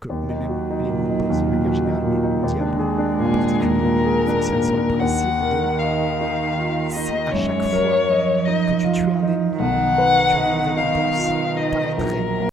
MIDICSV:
0, 0, Header, 1, 4, 480
1, 0, Start_track
1, 0, Key_signature, -6, "minor"
1, 0, Tempo, 802139
1, 66, Time_signature, 6, 3, 24, 8
1, 545, Tempo, 760456
1, 1985, Tempo, 848656
1, 2465, Tempo, 956938
1, 2945, Tempo, 809717
1, 3425, Tempo, 759494
1, 6305, Tempo, 808625
1, 7569, End_track
2, 0, Start_track
2, 0, Title_t, "Violin"
2, 0, Program_c, 0, 40
2, 1994, Note_on_c, 0, 68, 59
2, 2220, Note_on_c, 0, 70, 80
2, 2228, Note_off_c, 0, 68, 0
2, 2942, Note_on_c, 0, 78, 72
2, 2950, Note_off_c, 0, 70, 0
2, 3416, Note_on_c, 0, 77, 55
2, 3425, Note_off_c, 0, 78, 0
2, 4139, Note_off_c, 0, 77, 0
2, 4144, Note_on_c, 0, 75, 58
2, 4376, Note_on_c, 0, 73, 75
2, 4385, Note_off_c, 0, 75, 0
2, 5097, Note_on_c, 0, 75, 65
2, 5106, Note_off_c, 0, 73, 0
2, 5336, Note_off_c, 0, 75, 0
2, 5824, Note_on_c, 0, 78, 90
2, 6546, Note_on_c, 0, 77, 71
2, 6555, Note_off_c, 0, 78, 0
2, 7023, Note_on_c, 0, 75, 57
2, 7032, Note_off_c, 0, 77, 0
2, 7255, Note_off_c, 0, 75, 0
2, 7259, Note_on_c, 0, 70, 68
2, 7569, Note_off_c, 0, 70, 0
2, 7569, End_track
3, 0, Start_track
3, 0, Title_t, "Grand piano"
3, 0, Program_c, 1, 0
3, 56, Note_on_c, 1, 39, 34
3, 176, Note_on_c, 1, 63, 27
3, 181, Control_c, 1, 64, 127
3, 294, Note_on_c, 1, 66, 29
3, 374, Note_off_c, 1, 63, 0
3, 421, Note_on_c, 1, 63, 29
3, 492, Note_off_c, 1, 66, 0
3, 535, Note_on_c, 1, 46, 25
3, 617, Note_off_c, 1, 63, 0
3, 662, Note_on_c, 1, 63, 29
3, 737, Note_off_c, 1, 46, 0
3, 778, Note_off_c, 1, 39, 0
3, 788, Note_on_c, 1, 39, 34
3, 859, Note_off_c, 1, 63, 0
3, 902, Note_on_c, 1, 46, 27
3, 1012, Note_on_c, 1, 66, 33
3, 1094, Note_off_c, 1, 46, 0
3, 1136, Note_on_c, 1, 63, 29
3, 1207, Note_off_c, 1, 66, 0
3, 1256, Note_on_c, 1, 46, 35
3, 1328, Note_off_c, 1, 63, 0
3, 1378, Note_on_c, 1, 63, 30
3, 1448, Note_off_c, 1, 46, 0
3, 1475, Note_off_c, 1, 39, 0
3, 1497, Note_off_c, 1, 63, 0
3, 1503, Note_on_c, 1, 39, 42
3, 1510, Control_c, 1, 64, 0
3, 1613, Note_on_c, 1, 62, 34
3, 1622, Control_c, 1, 64, 127
3, 1730, Note_on_c, 1, 68, 39
3, 1810, Note_off_c, 1, 62, 0
3, 1853, Note_on_c, 1, 62, 38
3, 1932, Note_off_c, 1, 68, 0
3, 1983, Note_on_c, 1, 46, 40
3, 2050, Note_off_c, 1, 62, 0
3, 2093, Note_on_c, 1, 62, 34
3, 2168, Note_off_c, 1, 46, 0
3, 2207, Note_off_c, 1, 39, 0
3, 2216, Note_on_c, 1, 39, 37
3, 2285, Note_off_c, 1, 62, 0
3, 2335, Note_on_c, 1, 46, 34
3, 2471, Note_on_c, 1, 68, 38
3, 2537, Note_off_c, 1, 46, 0
3, 2581, Note_on_c, 1, 62, 32
3, 2663, Note_off_c, 1, 68, 0
3, 2703, Note_on_c, 1, 46, 32
3, 2784, Note_off_c, 1, 62, 0
3, 2836, Note_on_c, 1, 62, 26
3, 2898, Note_off_c, 1, 46, 0
3, 2926, Note_off_c, 1, 39, 0
3, 2947, Note_off_c, 1, 62, 0
3, 2950, Note_on_c, 1, 39, 39
3, 2959, Control_c, 1, 64, 0
3, 3078, Control_c, 1, 64, 127
3, 3194, Note_on_c, 1, 70, 34
3, 3436, Note_on_c, 1, 75, 33
3, 3572, Note_off_c, 1, 70, 0
3, 3678, Note_on_c, 1, 63, 36
3, 3814, Note_off_c, 1, 75, 0
3, 3912, Note_on_c, 1, 65, 30
3, 4053, Note_off_c, 1, 63, 0
3, 4148, Note_off_c, 1, 65, 0
3, 4155, Note_on_c, 1, 63, 34
3, 4363, Note_off_c, 1, 39, 0
3, 4392, Note_off_c, 1, 63, 0
3, 4397, Control_c, 1, 64, 0
3, 4399, Note_on_c, 1, 42, 39
3, 4488, Control_c, 1, 64, 127
3, 4637, Note_on_c, 1, 70, 37
3, 4875, Note_on_c, 1, 75, 37
3, 5011, Note_off_c, 1, 70, 0
3, 5110, Note_on_c, 1, 63, 37
3, 5247, Note_off_c, 1, 75, 0
3, 5343, Note_on_c, 1, 65, 35
3, 5487, Note_off_c, 1, 63, 0
3, 5582, Note_off_c, 1, 65, 0
3, 5586, Note_on_c, 1, 63, 36
3, 5801, Note_off_c, 1, 42, 0
3, 5819, Note_on_c, 1, 35, 43
3, 5824, Note_off_c, 1, 63, 0
3, 5832, Control_c, 1, 64, 0
3, 5924, Control_c, 1, 64, 127
3, 6063, Note_on_c, 1, 71, 46
3, 6308, Note_on_c, 1, 75, 42
3, 6448, Note_off_c, 1, 71, 0
3, 6542, Note_on_c, 1, 63, 36
3, 6684, Note_off_c, 1, 75, 0
3, 6777, Note_on_c, 1, 65, 32
3, 6922, Note_off_c, 1, 63, 0
3, 7017, Note_off_c, 1, 65, 0
3, 7020, Note_on_c, 1, 63, 33
3, 7234, Note_off_c, 1, 35, 0
3, 7260, Note_off_c, 1, 63, 0
3, 7261, Note_on_c, 1, 34, 35
3, 7269, Control_c, 1, 64, 0
3, 7358, Control_c, 1, 64, 127
3, 7513, Note_on_c, 1, 58, 34
3, 7569, Note_off_c, 1, 34, 0
3, 7569, Note_off_c, 1, 58, 0
3, 7569, End_track
4, 0, Start_track
4, 0, Title_t, "Cello"
4, 0, Program_c, 2, 42
4, 68, Note_on_c, 2, 54, 34
4, 1495, Note_on_c, 2, 56, 47
4, 1504, Note_off_c, 2, 54, 0
4, 2830, Note_off_c, 2, 56, 0
4, 2947, Note_on_c, 2, 51, 42
4, 4383, Note_on_c, 2, 56, 43
4, 4393, Note_off_c, 2, 51, 0
4, 4629, Note_on_c, 2, 54, 47
4, 4639, Note_off_c, 2, 56, 0
4, 4859, Note_on_c, 2, 53, 54
4, 4868, Note_off_c, 2, 54, 0
4, 5818, Note_off_c, 2, 53, 0
4, 5822, Note_on_c, 2, 51, 48
4, 7263, Note_on_c, 2, 54, 42
4, 7272, Note_off_c, 2, 51, 0
4, 7569, Note_off_c, 2, 54, 0
4, 7569, End_track
0, 0, End_of_file